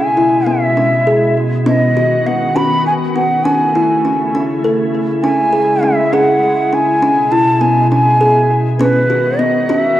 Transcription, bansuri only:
Already playing: G#5
0.47 E5
1.67 D#5
2.27 F#5
2.56 B5
2.87 G#5
3.15 F#5
3.44 G#5
5.23 G#5
5.84 E5
6.13 F#5
6.74 G#5
7.31 A5
7.61 G#5
7.91 G#5
8.79 B4
9.39 D#5
9.68 D#5
9.79 E5

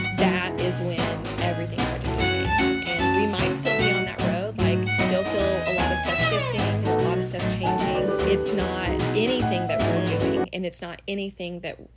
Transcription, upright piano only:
0.43 G#3 B3 D#4 E4 G#4
2.04 A3 C#4 E4 F#4 A4
3.64 A3 B3 D#4 F#4 A4
5.24 G#3 B3 D#4 E4 G#4
6.83 A3 B3 D#4 F#4 A4
7.63 D#3 A3 C#4 F#5 G#5
7.67 A5
7.80 D#5 G5
7.94 B4 D5
8.08 G4 B4
8.86 F#3 G#3 D#4
9.42 F#5
9.69 E5
9.80 F#3 G#3 D#4
9.96 C#5
10.10 B4
10.20 G#3 A3 E4
10.36 D4 F#4

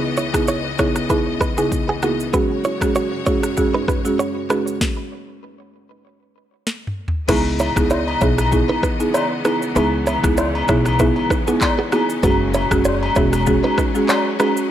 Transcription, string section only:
Already playing: C#2 C#3 E3 B3 D#5
2.33 F#2 C#3 G#3 F#4 C#5
7.29 C#3 E3 G#3 B3 D#5
9.76 C#4
12.23 F#3

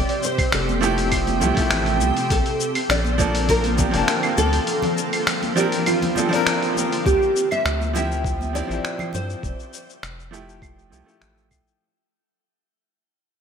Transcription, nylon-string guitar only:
Already playing: D5
0.25 C5
0.54 A4
2.32 A4
2.91 D5
3.50 A#4
4.38 A4
5.57 G4
5.87 F4
7.06 G4
7.52 E5
7.96 E5
8.55 D5
9.14 C5

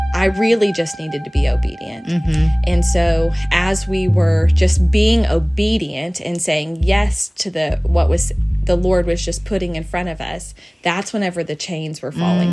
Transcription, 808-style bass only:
Already playing: C2
1.35 A#1
2.24 F1
2.38 A#1
2.72 A#1
3.06 G1
4.08 G2
4.42 D2
4.76 C2
6.81 A#1
7.70 F1
7.83 D2
8.17 F1
8.37 G#1
8.51 G1

